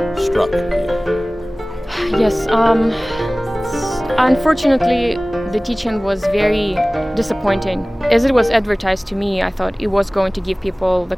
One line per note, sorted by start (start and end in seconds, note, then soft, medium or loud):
0.00 0.51 F3 medium
0.00 1.49 D4 medium
0.00 0.41 D#4 medium
0.00 0.88 F4 medium
0.00 0.95 G4 medium
0.00 0.45 A#4 medium
0.00 0.28 C5 medium
0.17 0.35 G4 medium
0.35 0.53 A4 medium
0.35 1.05 D5 medium
0.53 1.05 F3 medium
0.53 0.71 C5 medium
0.71 0.89 D5 medium
0.88 2.39 F4 medium
0.88 1.05 C5 loud
1.06 2.18 F3 medium
1.06 1.56 A4 medium
1.06 1.94 D5 medium
1.59 2.91 A4 medium
1.95 2.14 F4 medium
1.95 2.71 D5 medium
2.13 2.64 D#3 medium
2.13 2.50 G4 medium
2.39 2.56 F5 medium
2.48 2.67 A4 loud
2.48 3.41 G5 medium
2.57 2.74 F5 medium
2.65 3.25 D#3 medium
2.65 3.16 A#4 loud
2.65 2.83 D#5 medium
2.75 3.75 F5 medium
2.83 3.25 D#5 medium
2.93 3.19 D5 medium
3.01 3.28 C5 medium
3.10 3.37 A#4 medium
3.19 4.32 A#2 medium
3.19 4.06 D5 medium
3.28 4.47 C5 medium
3.37 3.61 A#4 medium
3.46 3.82 G4 medium
3.55 3.73 A4 medium
3.64 4.91 A#4 medium
3.73 4.24 D4 medium
3.73 5.05 A4 medium
3.82 5.23 G4 medium
3.91 4.09 F4 medium
4.00 4.17 D#4 medium
4.09 5.15 F4 medium
4.09 4.28 C5 medium
4.18 4.68 D#4 medium
4.27 4.79 F3 medium
4.27 4.64 D5 medium
4.62 5.33 D5 medium
4.62 4.81 D#5 medium
4.80 5.32 F3 medium
4.80 5.30 F5 medium
5.15 6.67 F4 medium
5.33 6.46 F3 medium
5.33 6.22 D5 medium
5.86 7.18 A4 medium
6.22 7.00 D5 medium
6.22 6.42 D5 medium
6.40 6.92 D#3 medium
6.40 6.78 D#5 loud
6.76 7.95 C5 medium
6.76 6.95 F5 medium
6.94 7.53 D#3 medium
6.94 7.45 D#5 medium
7.29 8.07 D#4 medium
7.47 8.53 A#2 medium
7.47 8.36 G5 medium
8.01 8.53 D4 medium
8.01 8.39 D5 medium
8.37 8.53 A#4 medium
8.37 8.53 G5 medium